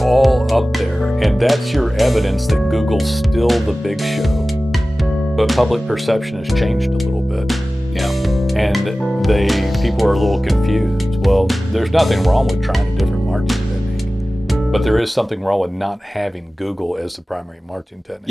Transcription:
Already playing: B1 D5
0.00 B2 B3 A4 C#5
0.23 D2 B2 B3 A4 C#5, kick
0.49 closed hi-hat
0.75 cross-stick, snare
0.98 C#2 B2 B3 A4 D5
1.24 B2, kick
1.49 snare, closed hi-hat
1.74 B1, kick
1.98 B2 B3 A4 D5, open hi-hat
2.48 D2 D3 A3 F#4 C#5, kick, closed hi-hat
3.00 closed hi-hat
3.24 D2, kick
3.49 snare, closed hi-hat
3.98 D3 A3 F#4 E5, open hi-hat
4.25 D2, kick
4.49 closed hi-hat
4.74 D2, kick, cross-stick
4.98 D3 A3 F#4 C#5, kick
5.49 snare, closed hi-hat
5.99 closed hi-hat
6.49 C2 C3 G3 E4 B4, kick, closed hi-hat
7.00 closed hi-hat
7.49 snare, closed hi-hat
7.98 C3 G3 E4 D5, open hi-hat
8.24 C2 C3 G3 E4 C5, kick
8.49 closed hi-hat
8.75 cross-stick
8.98 C3 G3 E4 B4 A5
9.24 C2 G5, kick
9.49 E5, snare, closed hi-hat
9.75 C2, kick
9.99 C3 G3 E4 B4, closed hi-hat
10.48 A1 A2 G3 C#4 A4, kick, closed hi-hat
11.00 closed hi-hat
11.24 E2, kick
11.49 snare, closed hi-hat
11.98 A2 G3 C#4 A4, open hi-hat
12.25 A1, kick
12.49 closed hi-hat
12.75 A1, kick, cross-stick
12.98 A2 G3 C#4 F#4, kick
13.49 snare, closed hi-hat
13.99 closed hi-hat
14.48 B1 B2 F#3 D4 A4, kick, closed hi-hat

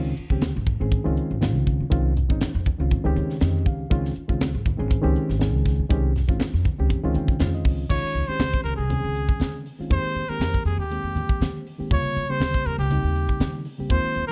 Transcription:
Already playing: C#2 D#3 G#3 C4 C#4 F4
0.17 C#4 F4, muted upright bass stroke, closed hi-hat, muted conga
0.30 C#2 D#3 G#3 C4 C#4 G4, kick
0.42 snare, closed hi-hat, high conga
0.56 G#1 D#4
0.66 kick, closed hi-hat, high conga
0.80 G#1 D#3 G#3 C4 C#4 G#4
0.92 kick, closed hi-hat
1.04 C#2 D#3 G#3 C4 C#4 F4
1.17 closed hi-hat
1.31 G#1
1.41 D#3 G#3 C4 C#4 F4, snare, closed hi-hat, high conga
1.55 C#2
1.67 kick, closed hi-hat, muted conga
1.80 C#3
1.90 C2 D#3 G#3 C4 C#4 F4, kick, closed hi-hat
2.16 C#4 F4, closed hi-hat, muted conga, low conga
2.29 G#1 D#3 G#3 C4 C#4 D#4, kick
2.41 muted upright bass stroke, snare, closed hi-hat, high conga
2.54 F2 C#4 D#4
2.66 kick, closed hi-hat, high conga
2.79 C#2 D#3 G#3 C4 C#4 F4
2.91 kick, closed hi-hat, muted conga, low conga
3.04 C#2 D#3 G#3 C4 C#4 G4
3.16 C#3 C#5, closed hi-hat, high conga
3.30 snare
3.41 F2 D#3 G#3 C4 C#4 G4 D#5, snare, closed hi-hat, high conga
3.66 C#2 F5, kick, closed hi-hat, muted conga
3.90 C#2 D#3 G#3 C4 C#4 F4, kick, closed hi-hat
4.05 snare
4.15 C#4 F4, muted upright bass stroke, closed hi-hat, muted conga
4.28 C#2 D#3 G#3 C4 C#4 F4, kick
4.41 snare, closed hi-hat, high conga
4.53 G#1 C#4 G#4
4.66 kick, closed hi-hat, high conga
4.77 G#1 D#3 G#3 C4 C#4 G#4
4.91 kick, closed hi-hat
5.02 C#2 D#3 G#3 C4 C#4 G4
5.16 closed hi-hat
5.29 G#1, snare
5.39 D#3 G#3 C4 C#4 G#4, snare, closed hi-hat, high conga
5.54 C#2
5.66 kick, snare, closed hi-hat
5.79 C#3
5.89 C2 D#3 G#3 C4 C#4 G4, kick, closed hi-hat
6.15 C#4 F4, snare, closed hi-hat, muted conga, low conga
6.28 G#1 D#3 G#3 C4 C#4 F4, kick
6.40 muted upright bass stroke, snare, closed hi-hat, high conga
6.54 F2 F4, snare
6.65 kick, closed hi-hat, high conga
6.78 C#2 D#3 G#3 C4 C#4 G4
6.90 kick, closed hi-hat, muted conga, low conga
7.04 C#2 D#3 G#3 C4 C#4 F4
7.15 C#3 G5, closed hi-hat, high conga
7.28 kick
7.39 F2 D#3 G#3 C4 C#4 F4 F5, snare, closed hi-hat, high conga
7.54 D#5
7.65 C#2, kick, open hi-hat
7.89 C#2 D#3 G#3 C#4 D#4 F4 C#5, kick, crash, muted conga
8.03 muted upright bass stroke
8.15 C#2, closed hi-hat
8.28 D#3 G#3 C4 C#4 G4 C5, muted upright bass stroke
8.40 C#2, snare, closed hi-hat, high conga
8.54 kick
8.64 C#2 A#4, closed hi-hat, muted conga
8.77 C2 G#4
8.90 D#3 G#3 C4 C#4 G#4, closed hi-hat, muted conga, high conga
9.04 C#2
9.15 closed hi-hat, muted conga
9.29 kick
9.40 C#3, snare, closed hi-hat, high conga
9.66 open hi-hat
9.79 D#3 G#3 C4 C#4 F4, muted upright bass stroke
9.90 F2 D#3 G#3 A#3 C4 G4 C5, kick, closed hi-hat
10.04 muted upright bass stroke
10.15 F2, closed hi-hat
10.29 D#3 G#3 A#3 C4 G4 A#4, muted upright bass stroke
10.39 F2, snare, closed hi-hat, high conga
10.54 kick
10.65 F2 G#4, closed hi-hat, muted conga
10.78 D#2 G4
10.90 D#3 G#3 A#3 C4 G4, closed hi-hat, muted conga
11.03 F2
11.16 closed hi-hat, muted conga, high conga, low conga
11.29 kick
11.41 F3, snare, closed hi-hat, high conga
11.67 open hi-hat
11.78 D#3 G#3 A#3 C4 G4, muted upright bass stroke
11.90 D#2 C3 C#3 G3 A#3 F4 C#5, kick, closed hi-hat
12.04 muted upright bass stroke
12.16 D#2, closed hi-hat
12.29 C#3 G3 A#3 C4 G4 C5, muted upright bass stroke
12.40 D#2, snare, closed hi-hat, high conga
12.54 kick
12.66 D#2 A#4, closed hi-hat
12.78 C#2 G4
12.90 C#3 G3 A#3 C4 D#4, closed hi-hat, muted conga, high conga
13.04 D#2
13.16 closed hi-hat, muted conga
13.29 kick
13.40 D#3, snare, closed hi-hat, high conga
13.65 open hi-hat
13.78 C#3 G3 A#3 C4 G4, muted upright bass stroke
13.90 D#2 D#3 G#3 A#3 C4 F4 C5, kick, closed hi-hat
14.15 D#2, closed hi-hat
14.28 D#3 A#4

